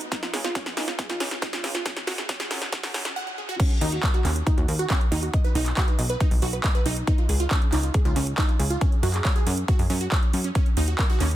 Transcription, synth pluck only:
0.12 0.22 D#4 loud
0.22 0.30 F4 medium
0.33 0.41 G#4 medium
0.44 0.55 F4 loud
0.55 0.66 C#4 loud
0.77 0.87 D#4 loud
0.88 0.95 F4 medium
0.98 1.06 G#4 medium
1.09 1.20 F4 loud
1.20 1.31 C#4 loud
1.42 1.52 D#4 loud
1.53 1.60 F4 medium
1.64 1.71 G#4 medium
1.74 1.85 F4 loud
1.85 1.96 C#4 loud
2.07 2.18 F#4 loud
2.18 2.25 G#4 medium
2.29 2.36 C#5 medium
2.40 2.50 G#4 loud
2.51 2.61 C#4 loud
2.72 2.83 F#4 loud
2.83 2.91 G#4 medium
2.94 2.99 G#5 medium
3.05 3.10 C#4 medium
3.16 3.26 F#5 loud
3.27 3.37 F#5 medium
3.38 3.48 G#4 medium
3.49 3.56 F#4 loud
3.60 3.70 C#4 loud
3.81 3.92 D#4 loud
3.92 4.00 F#4 medium
4.03 4.10 A#4 medium
4.14 4.24 F#4 loud
4.25 4.35 C#4 loud
4.46 4.57 D#4 loud
4.57 4.65 F#4 medium
4.68 4.76 A#4 medium
4.79 4.89 F#4 loud
4.90 5.00 C#4 loud
5.12 5.22 D#4 loud
5.23 5.30 F#4 medium
5.34 5.41 D#5 medium
5.44 5.55 B4 loud
5.55 5.66 D#4 loud
5.77 5.87 F#4 loud
5.88 5.95 B4 medium
5.99 6.06 D#5 medium
6.10 6.20 B4 loud
6.20 6.31 D#4 loud
6.42 6.53 F#4 loud
6.53 6.60 B4 medium
6.64 6.71 D#5 medium
6.75 6.85 B4 loud
6.86 6.96 D#4 loud
7.07 7.18 D#4 loud
7.18 7.26 F4 medium
7.29 7.36 G#4 medium
7.40 7.50 F4 loud
7.51 7.61 C#4 loud
7.73 7.83 D#4 loud
7.83 7.91 F4 medium
7.94 8.02 G#4 medium
8.05 8.16 F4 loud
8.16 8.26 C#4 loud
8.38 8.48 D#4 loud
8.49 8.56 F4 medium
8.60 8.67 G#4 medium
8.70 8.81 F4 loud
8.81 8.92 C#4 loud
9.03 9.13 F#4 loud
9.14 9.21 G#4 medium
9.25 9.32 C#5 medium
9.36 9.46 G#4 loud
9.46 9.57 C#4 loud
9.68 9.79 F#4 loud
9.79 9.86 G#4 medium
9.90 10.00 C#4 loud
10.01 10.05 F#4 medium
10.12 10.19 C#5 medium
10.33 10.38 C#4 medium
10.44 10.49 C#4 medium
10.55 10.66 C#4 loud
10.77 10.87 D#4 loud
10.88 10.95 F#4 medium
10.99 11.06 A#4 medium
11.10 11.20 F#4 loud
11.20 11.31 C#4 loud

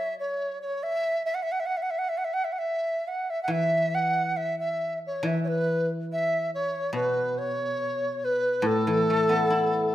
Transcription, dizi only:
0.00 0.18 E5 medium
0.19 0.59 C#5 medium
0.62 0.85 C#5 medium
0.83 1.25 E5 medium
1.25 1.36 E5 medium
1.34 1.44 F#5 medium
1.43 1.53 E5 medium
1.52 1.61 F#5 medium
1.60 1.67 E5 medium
1.66 1.79 F#5 medium
1.77 1.84 E5 medium
1.82 1.92 F#5 medium
1.90 2.00 E5 medium
1.98 2.10 F#5 medium
2.09 2.19 E5 medium
2.18 2.26 F#5 medium
2.24 2.35 E5 medium
2.33 2.46 F#5 medium
2.44 2.54 E5 medium
2.52 2.60 F#5 medium
2.59 3.09 E5 medium
3.08 3.32 F#5 medium
3.30 3.42 E5 medium
3.43 3.53 F#5 medium
3.51 3.96 E5 medium
3.95 4.38 F#5 medium
4.37 4.58 E5 medium
4.59 4.99 E5 medium
5.07 5.27 C#5 medium
5.26 5.40 E5 medium
5.44 5.49 C#5 soft
5.48 5.90 B4 medium
6.12 6.51 E5 medium
6.55 6.93 C#5 medium
6.95 7.39 B4 medium
7.38 8.26 C#5 medium
8.24 8.68 B4 medium
8.67 9.95 A4 medium

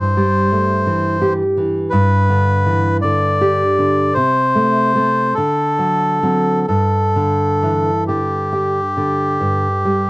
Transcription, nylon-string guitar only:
0.00 1.88 G2 soft
0.17 0.73 G3 soft
0.52 0.86 A3 soft
0.87 1.42 E3 soft
1.22 1.77 G4 medium
1.57 1.92 E3 soft
1.92 4.11 G2 medium
2.29 2.88 D3 soft
2.66 3.03 E3 soft
3.04 3.62 D3 soft
3.41 4.00 G4 soft
3.79 4.15 D3 soft
4.16 5.32 C3 medium
4.55 4.94 A3 soft
4.95 5.31 A3 soft
4.95 5.32 C4 soft
5.38 6.65 D3 medium
5.79 6.22 F#3 soft
6.23 6.64 F#3 soft
6.23 6.64 C4 soft
6.69 9.37 G2 soft
7.16 7.89 D3 soft
7.62 8.07 E3 soft
8.09 8.79 D3 soft
8.53 9.23 G4 soft
8.97 9.67 D3 soft
9.40 10.09 G2 soft
9.85 10.09 G3 soft

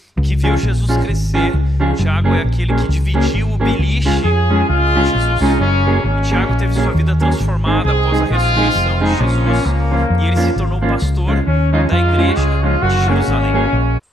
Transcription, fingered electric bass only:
0.18 0.56 C#2 loud
0.63 1.01 A#1 medium
1.09 1.47 G#1 medium
1.54 1.92 C#2 medium
1.99 2.37 F#1 loud
2.44 2.82 A#1 medium
2.89 3.27 C#2 medium
3.34 3.72 G#1 medium
3.79 4.17 C#2 loud
4.24 4.62 F2 medium
4.69 5.07 C#2 medium
5.15 5.37 A#1 medium
5.41 5.56 C2 medium
5.59 5.97 F#1 loud
6.04 6.42 G#1 medium
6.49 6.88 A#1 medium
6.94 7.33 D#2 medium
7.40 7.78 G#1 loud
7.85 8.23 C2 medium
8.30 8.68 A#1 medium
8.75 9.13 F1 medium
9.20 9.59 A#1 loud
9.65 10.04 C#2 medium
10.10 10.49 F2 medium
10.56 10.94 G#1 medium
11.02 11.40 C#2 loud
11.47 11.85 D#2 medium
11.91 12.30 F2 medium
12.37 12.75 C#2 medium
12.82 13.20 F#1 loud
13.28 13.66 G#1 medium
13.73 14.00 A#1 medium

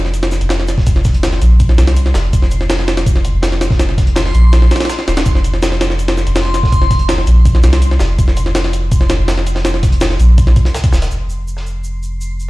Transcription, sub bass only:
0.00 0.40 F1 loud
0.41 1.40 F1 medium
1.42 1.77 A#1 medium
1.78 2.13 C2 medium
2.15 2.31 F1 medium
2.33 3.32 F1 loud
3.34 4.33 F1 medium
4.34 4.69 A#1 medium
5.07 5.24 D#1 medium
5.26 6.25 F1 loud
6.27 7.26 F1 medium
7.27 7.62 A#1 medium
7.64 7.99 C2 loud
8.00 8.17 F1 medium
8.18 9.18 F1 loud
9.19 10.18 F1 medium
10.20 10.55 A#1 medium
10.93 11.09 D#1 medium
11.11 12.49 F1 medium

